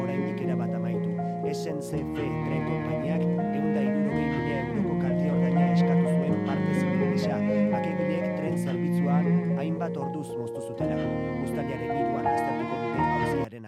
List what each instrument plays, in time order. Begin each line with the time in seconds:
Already playing: upright piano A#2 F4, cello F#3
0.18 upright piano G#3
0.43 cello F3, upright piano F4
0.68 upright piano C#5
0.94 upright piano G#4
1.18 upright piano F5
1.43 upright piano G#4
1.68 upright piano C#5
1.91 upright piano D#2, cello D#3
2.18 upright piano A#2
2.42 upright piano A#3
2.67 upright piano F4
2.90 upright piano D#5
3.03 cello F3
3.14 upright piano A#4
3.38 cello G#3, upright piano F5
3.62 upright piano A#4
3.86 upright piano D#5
4.11 upright piano D#2, cello A#3
4.37 upright piano A#2
4.60 upright piano A#3
4.84 cello F3, upright piano F4
5.08 upright piano D#5
5.32 upright piano A#4
5.56 upright piano F5
5.80 upright piano A#4
6.05 upright piano D#5
6.28 upright piano G#2, cello F#3
6.53 upright piano D#3
6.76 upright piano C4
7.01 upright piano G#4
7.23 upright piano D#5
7.34 cello G#3
7.48 upright piano C5
7.71 cello F#3, upright piano G#5
7.98 upright piano C5
8.21 upright piano D#5
8.46 upright piano A#2, cello F3
8.73 upright piano F3
9.00 upright piano A#3
9.25 upright piano G#4
9.50 upright piano C#5
9.76 upright piano A#4
10.02 upright piano G#5
10.29 upright piano A#4
10.55 upright piano C#5
10.78 upright piano D#2 D#5, analog synth pad A#3 F4 A#4, cello C4
11.04 upright piano A#2
11.28 upright piano A#3
11.53 cello A#3, upright piano F4
11.76 upright piano A#4
11.89 upright piano F5
11.99 upright piano F4
12.24 cello D#4, upright piano F5 G#5
12.49 upright piano A#4
12.62 cello F4
12.74 upright piano F4
12.97 upright piano D#2 A#5, cello D#4
13.21 upright piano A#2
13.33 cello C#4